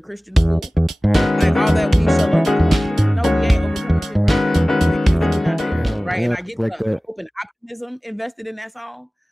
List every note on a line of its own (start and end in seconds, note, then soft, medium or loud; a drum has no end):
0.36 0.57 E2 medium
0.36 kick loud
0.36 closed hi-hat medium
0.62 muted fretless electric bass stroke soft
0.62 closed hi-hat medium
0.77 0.86 E2 medium
0.89 muted fretless electric bass stroke soft
0.89 closed hi-hat medium
1.04 1.23 G#2 medium
1.14 1.46 D#3 medium
1.14 1.46 G#3 medium
1.14 1.46 C#4 medium
1.14 1.47 F#4 medium
1.14 1.46 B4 medium
1.14 kick medium
1.14 snare loud
1.14 closed hi-hat medium
1.41 1.52 E2 medium
1.41 closed hi-hat medium
1.55 1.96 D#3 medium
1.55 1.96 G#3 medium
1.55 1.96 C#4 medium
1.55 1.97 F#4 medium
1.55 1.97 B4 medium
1.67 1.78 E2 medium
1.67 closed hi-hat medium
1.82 muted fretless electric bass stroke soft
1.93 2.23 E2 medium
1.93 kick loud
1.93 closed hi-hat medium
2.06 2.38 D#3 medium
2.06 2.38 G#3 medium
2.06 2.38 C#4 medium
2.06 2.38 F#4 medium
2.06 2.38 C#5 medium
2.19 closed hi-hat medium
2.33 2.43 E3 medium
2.45 3.08 D#3 medium
2.45 3.08 G#3 medium
2.45 3.08 C#4 medium
2.45 3.09 F#4 medium
2.45 3.08 G#4 medium
2.45 muted fretless electric bass stroke soft
2.45 closed hi-hat medium
2.59 2.69 E2 medium
2.71 kick medium
2.71 snare medium
2.71 closed hi-hat medium
2.85 muted fretless electric bass stroke soft
2.98 3.24 G#2 medium
2.98 closed hi-hat medium
3.23 3.50 C#2 medium
3.23 4.07 D#3 medium
3.23 4.07 G#3 medium
3.23 4.07 C#4 medium
3.23 4.07 F#4 medium
3.23 4.07 C#5 medium
3.23 closed hi-hat medium
3.50 3.70 E2 medium
3.50 kick loud
3.50 closed hi-hat medium
3.76 muted fretless electric bass stroke soft
3.76 closed hi-hat medium
3.89 3.99 E2 medium
4.02 muted fretless electric bass stroke soft
4.02 closed hi-hat medium
4.15 4.35 G#2 medium
4.28 4.60 D#3 medium
4.28 4.60 G#3 medium
4.28 4.60 C#4 medium
4.28 4.60 F#4 medium
4.28 4.60 B4 loud
4.28 kick medium
4.28 snare medium
4.28 closed hi-hat medium
4.54 4.65 E2 medium
4.54 closed hi-hat medium
4.68 5.09 D#3 medium
4.68 5.09 G#3 medium
4.68 5.09 C#4 medium
4.68 5.10 F#4 medium
4.68 5.10 B4 medium
4.81 4.91 E2 medium
4.81 closed hi-hat medium
4.94 muted fretless electric bass stroke soft
5.06 5.37 E2 medium
5.06 kick loud
5.06 closed hi-hat medium
5.21 5.51 D#3 medium
5.21 5.52 G#3 medium
5.21 5.52 C#4 medium
5.21 5.52 F#4 medium
5.21 5.52 G#4 medium
5.32 closed hi-hat medium
5.46 5.56 E3 medium
5.58 6.21 D#3 medium
5.58 6.21 G#3 medium
5.58 6.21 C#4 medium
5.58 6.21 F#4 medium
5.58 6.21 B4 medium
5.58 muted fretless electric bass stroke soft
5.58 closed hi-hat medium
5.72 5.82 E2 medium
5.85 kick medium
5.85 snare medium
5.98 muted fretless electric bass stroke soft
6.11 6.38 G#2 medium
6.11 6.36 G#5 medium
6.11 mid tom medium
6.25 snare medium
6.36 6.47 C#2 medium
6.36 6.63 D#3 medium
6.36 6.63 G#3 medium
6.36 6.63 C#4 medium
6.36 6.64 F#4 medium
6.36 6.64 G#4 medium
6.36 6.62 E5 medium
6.36 snare medium
6.51 snare medium